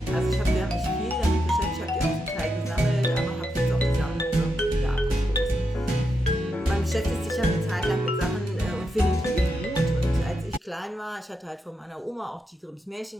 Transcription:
0.06 upright bass B1, steel-string acoustic guitar B2 F#3 A3 D#4 F#4, upright piano A3 B3 C#4 D#4 F#4, ride
0.32 marimba C#5, snare
0.45 upright bass A1, steel-string acoustic guitar B2 F#3 A3 D#4 F#4, marimba D#5, snare, hi-hat pedal, ride
0.71 marimba F5, ride
0.83 upright bass C#2, steel-string acoustic guitar B2 F#3 A3 D#4 F#4, marimba F#5, ride
1.11 marimba G#5
1.23 upright bass D#2, steel-string acoustic guitar B2 F#3 A3 D#4 F#4, marimba A5, snare, hi-hat pedal, ride
1.49 marimba A#5
1.61 upright bass E2, steel-string acoustic guitar E3 B3 D#4 G#4, marimba G#5, ride
1.88 marimba F#5
2.00 upright bass A2, steel-string acoustic guitar E3 B3 D#4 G#4, snare, hi-hat pedal, ride
2.04 marimba E5
2.25 marimba D5, muted upright bass stroke, ride
2.38 upright bass G#2, steel-string acoustic guitar E3 B3 D#4 G#4, ride
2.43 marimba D#5
2.65 snare
2.77 upright bass B2, steel-string acoustic guitar E3 B3 D#4 G#4, marimba D#5, snare, hi-hat pedal, ride
3.03 upright piano G#3 B3 C#4 E4 G#4, marimba B4, ride
3.16 upright bass E2, steel-string acoustic guitar E3 B3 C#4 G#4, marimba C#5, ride
3.44 marimba C#5
3.55 upright bass B1, steel-string acoustic guitar E3 B3 C#4 G#4, marimba B4, snare, hi-hat pedal, ride
3.80 upright piano G#3 B3 C#4 E4 G#4, marimba C#5, ride
3.94 upright bass G#1, steel-string acoustic guitar E3 B3 C#4 G#4, ride
4.20 marimba B4, muted upright bass stroke
4.32 upright bass F#1, steel-string acoustic guitar E3 B3 C#4 G#4, snare, hi-hat pedal, ride
4.59 marimba G#4, ride
4.71 upright bass F1, steel-string acoustic guitar F3 B3 C#4 G#4, ride
4.98 marimba G#4
5.10 upright bass G1, steel-string acoustic guitar F3 B3 C#4 G#4, snare, hi-hat pedal, ride
5.36 marimba B4, ride
5.49 upright bass G#1, steel-string acoustic guitar F3 B3 C#4 G#4, ride
5.74 upright piano G#3 B3 C#4 F4 G#4
5.87 upright bass B1, steel-string acoustic guitar F3 B3 C#4 G#4, snare, hi-hat pedal, ride
6.26 upright bass F#2, steel-string acoustic guitar C#3 E3 A3 C#4 F#4, marimba A4, ride
6.52 upright piano A3 C#4 E4 F#4 A4
6.66 upright bass D#2, steel-string acoustic guitar C#3 E3 A3 C#4 F#4, snare, hi-hat pedal, ride
6.91 marimba C#5, ride
7.04 upright bass E2, steel-string acoustic guitar C#3 E3 A3 C#4 F#4, upright piano A3 C#4 E4 F#4 G#4, ride
7.30 marimba B4
7.43 upright bass G#2, steel-string acoustic guitar C#3 E3 A3 C#4 F#4, marimba A4, snare, hi-hat pedal, ride
7.69 ride
7.81 steel-string acoustic guitar B2 F#3 A3 D#4 F#4, upright bass B2, upright piano A3 B3 D#4 F#4 A4, marimba G#4, ride
8.08 marimba F#4
8.21 upright bass G#2, steel-string acoustic guitar B2 F#3 A3 D#4 F#4, snare, hi-hat pedal, ride
8.47 ride
8.59 upright bass F#2, steel-string acoustic guitar B2 F#3 A3 D#4 F#4, ride
8.86 muted upright bass stroke
8.98 upright bass D#2, steel-string acoustic guitar B2 F#3 A3 D#4 F#4, upright piano A3 B3 D#4 F#4 G#4, marimba F#5, hi-hat pedal
9.12 snare
9.24 marimba B4, muted upright bass stroke, snare
9.36 upright bass C#2, steel-string acoustic guitar C#3 E3 B3 C#4 G#4, marimba C#5, kick, crash
9.63 marimba C#5, muted upright bass stroke
9.75 upright bass B1, steel-string acoustic guitar C#3 E3 B3 C#4 G#4, marimba B4, snare, hi-hat pedal, ride
10.02 upright piano G#3 B3 C#4 E4 G#4, ride
10.15 upright bass G#1, steel-string acoustic guitar C#3 E3 B3 C#4 G#4
10.53 upright bass E1, steel-string acoustic guitar C#3 E3 B3 C#4 G#4, marimba G#5, snare, hi-hat pedal, ride

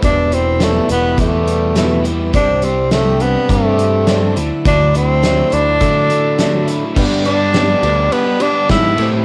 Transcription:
0.02 picked electric bass E1, twelve-string acoustic guitar E2 B2 E3 G3 B3 E4, tenor saxophone D4, kick, closed hi-hat
0.31 overdriven electric guitar B2, twelve-string acoustic guitar E3 G3 B3 E4, tenor saxophone C4, closed hi-hat
0.60 twelve-string acoustic guitar E2 B2 E3 G3 B3 E4, tenor saxophone A3, snare, closed hi-hat
0.89 picked electric bass E1, twelve-string acoustic guitar E3 G3 B3 E4, tenor saxophone B3, closed hi-hat
1.17 picked electric bass E2, twelve-string acoustic guitar E3 G3 B3 E4, tenor saxophone A3, overdriven electric guitar G4, kick, closed hi-hat
1.46 overdriven electric guitar G3, closed hi-hat
1.75 twelve-string acoustic guitar E2 B2 E3 G3 B3 E4, snare, closed hi-hat
2.04 twelve-string acoustic guitar E3 G3 B3 E4, closed hi-hat
2.33 picked electric bass C2, twelve-string acoustic guitar C3 G3 C4 D4 G4, tenor saxophone D4, kick, closed hi-hat
2.62 overdriven electric guitar G3, tenor saxophone C4, twelve-string acoustic guitar C4 D4 G4, closed hi-hat
2.91 twelve-string acoustic guitar C3 G3 C4 D4 G4, tenor saxophone A3, snare, closed hi-hat
3.20 tenor saxophone B3, twelve-string acoustic guitar C4 D4 G4, closed hi-hat
3.49 picked electric bass G2, twelve-string acoustic guitar G3 C4 D4 G4, tenor saxophone A3, kick, closed hi-hat
3.77 overdriven electric guitar C4, closed hi-hat
4.07 twelve-string acoustic guitar C3 G3 C4 D4 G4, snare, closed hi-hat
4.36 picked electric bass D2, overdriven electric guitar D3, twelve-string acoustic guitar A3 D4 E4, closed hi-hat
4.65 picked electric bass D2, twelve-string acoustic guitar D3 F#3 A3 D4 E4, tenor saxophone D4, kick, closed hi-hat
4.94 overdriven electric guitar F#3, twelve-string acoustic guitar A3 D4 E4, tenor saxophone C4, closed hi-hat
5.22 twelve-string acoustic guitar D3 F#3 A3 D4 E4, snare, closed hi-hat
5.50 picked electric bass D2, twelve-string acoustic guitar A3 D4 E4, tenor saxophone D4, closed hi-hat
5.80 picked electric bass D3, twelve-string acoustic guitar F#3 A3 D4 E4, kick, closed hi-hat
6.09 overdriven electric guitar A3, closed hi-hat
6.38 twelve-string acoustic guitar D3 F#3 A3 D4 E4, snare, closed hi-hat
6.67 overdriven electric guitar F#3, twelve-string acoustic guitar A3 D4 E4, closed hi-hat
6.96 twelve-string acoustic guitar G2 D3 G3 B3 D4 G4, picked electric bass G2, upright piano D4 G4 B4, kick, crash
7.25 twelve-string acoustic guitar G2 D3 G3 B3 D4 G4, tenor saxophone D4, ride
7.39 overdriven electric guitar G3 B3 D4 G4
7.53 twelve-string acoustic guitar G2 D3 G3 B3 D4 G4, snare, ride
7.83 picked electric bass D2, twelve-string acoustic guitar G3 B3 D4 G4, ride
7.96 overdriven electric guitar G3 B3 D4 G4
8.11 twelve-string acoustic guitar G3 B3 D4 G4, tenor saxophone B3, ride
8.25 overdriven electric guitar G3 B3 D4 G4
8.40 twelve-string acoustic guitar G3 B3 D4 G4, upright piano D4 G4 B4, tenor saxophone D4, ride
8.54 overdriven electric guitar G3 B3 D4 G4
8.68 overdriven electric guitar G2 D3 G3 B3 D4 G4, picked electric bass G#2, tenor saxophone E4, kick, snare, ride
8.83 overdriven electric guitar G3 B3 D4 G4
8.97 overdriven electric guitar A2 E3 A4, picked electric bass A2, upright piano C4 G4 A4, twelve-string acoustic guitar C4 E4 G4, ride
9.13 overdriven electric guitar C4 E4 A4

